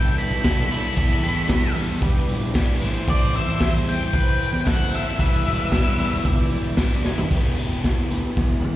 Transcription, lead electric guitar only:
Already playing: G5
0.18 B5
0.71 B5
3.10 D5
3.36 E5
3.62 E5
3.89 G5
4.67 F#5
4.95 E5

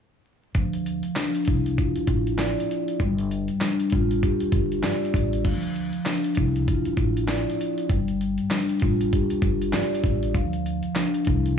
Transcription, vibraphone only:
0.55 F3
1.16 D4
1.46 E4
1.77 F4
2.38 D5
3.00 G3
3.61 D4
3.92 F4
4.23 G4
4.83 D5
5.45 F3
6.06 D4
6.36 E4
6.67 F4
7.28 D5
7.90 G3
8.51 D4
8.82 F4
9.13 G4
9.73 D5
10.35 F3
10.96 D4
11.26 E4

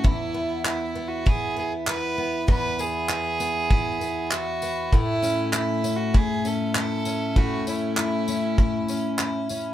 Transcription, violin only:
0.06 E4
0.67 E4
1.08 F#4
1.28 G#4
1.59 G#4
1.89 B4
2.50 B4
2.80 G#4
4.33 F#4
4.94 E4
5.55 E4
5.96 F#4
6.17 G#4
6.47 A4
6.78 A4
7.38 F#4
7.68 E4

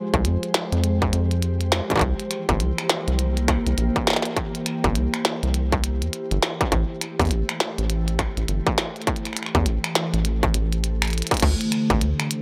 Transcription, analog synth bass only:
0.14 C2
0.25 F2
0.72 F2
1.13 F2
2.01 C2
2.49 G1
2.60 C2
3.08 C2
3.67 C2
3.78 A#1
4.84 G1
4.95 C2
5.43 C2
6.02 E2
6.31 G1
6.72 A1
7.19 E2
7.31 A1
7.78 A1
8.37 A1
8.48 G1
9.55 E2
9.66 A1
10.14 A1
10.54 A1
11.42 D2
11.90 A1
12.01 D2

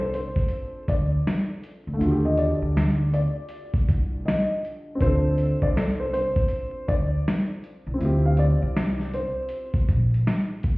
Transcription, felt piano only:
0.00 C5
0.14 C5
0.89 D5
2.25 D#5
2.38 D5
3.13 D5
4.25 D#5
5.01 C5
5.62 D5
5.76 A4
6.00 C5
6.13 C5
6.88 D5
8.26 F5
8.39 D5
9.14 C5

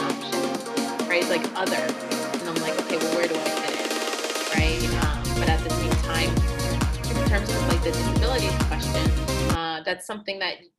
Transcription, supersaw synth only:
0.00 C#4 F4 A#4 C#5
0.32 C4 C#4 F4 C5
0.66 A#3 C#4 F4 A#4
1.00 D#4 A#4 C5 D#5
1.78 D#4 A#4 C5 D#5
1.89 D#4
2.67 D#4 A#4 C5 D#5
2.79 D#4 A#4 C5 D#5
3.23 D#4 A#4 C5 D#5
3.68 D#4 A#4 C5 D#5
3.91 D#4 A#4 C5 D#5
4.13 D#4 A#4 C5 D#5
4.35 D#4 A#4 C5 D#5
4.58 F4 A#4 C#5 F5
5.36 F4 A#4 C#5 F5
5.70 D#4 F4 A#4 D#5
6.03 C#4 F4 A#4 C#5
6.37 C#4 F4 A#4 C#5
7.15 C#4 F4 A#4 C#5
7.49 C4 C#4 F4 C5
7.82 A#3 C#4 F4 A#4
8.16 D#4 A#4 C5 D#5
8.94 D#4 A#4 C5 D#5
9.28 C4 D#4 G4 C5

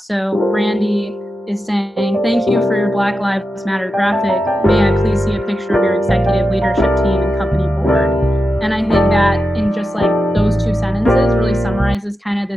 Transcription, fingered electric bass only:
4.66 G1
5.39 muted fingered electric bass stroke
5.74 muted fingered electric bass stroke
6.09 A#1
6.80 C2
7.52 D2
8.22 C2
8.58 E1
8.94 F1
9.65 muted fingered electric bass stroke
10.02 muted fingered electric bass stroke
10.37 A1
11.08 A#1
11.80 C2

